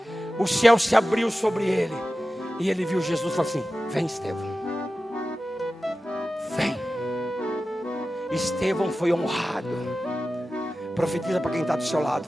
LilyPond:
<<
  \new Staff \with { instrumentName = "Flugelhorn" } { \time 3/4 \key g \major \tempo 4 = 132 a'8 b'4 r8 g'4 | a'8. b'16 c''4. r8 | b'8 c''4. a'8 g'8~ | g'2~ g'8 b'8 |
\key e \minor b'8 e''8 dis''4 e''8 c''8 | b'4 a'8 a'8 b'4 | c''4 a'8 b'8 a'4 | b'8 c''8 dis''4 r8 b'8 |
b'8 e''8 dis''4 e''8 b'8 | }
  \new Staff \with { instrumentName = "Accordion" } { \time 3/4 \key g \major e4 <b e' g'>8 r8 <b e' g'>8 r8 | c4 <c' e' g'>8 r8 <c' e' g'>8 r8 | d4 <a d' fis'>8 r8 <a d' fis'>8 r8 | g,4 <b d' g'>8 r8 <b dis' fis'>8 r8 |
\key e \minor e4 <b e' g'>8 r8 <b e' g'>8 r8 | b,4 <b dis' fis'>8 r8 <b dis' fis'>8 r8 | fis,4 <a c' fis'>8 r8 <a c' fis'>8 r8 | b,4 <b dis' fis'>8 r8 <b dis' fis'>8 r8 |
e4 <b e' g'>8 r8 <b e' g'>8 r8 | }
  \new Staff \with { instrumentName = "Euphonium" } { \clef bass \time 3/4 \key g \major r2. | r2. | r2. | r2. |
\key e \minor r2. | r2. | r2. | r4 b,4 r8 g,8 |
g,8 c8 b,4 b,8 g,8 | }
>>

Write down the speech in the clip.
o céu se abriu sobre ele. E ele viu Jesus e falou assim: Vem, Estevão. Vem. Estevão foi honrado. Profetiza para quem está do seu lado.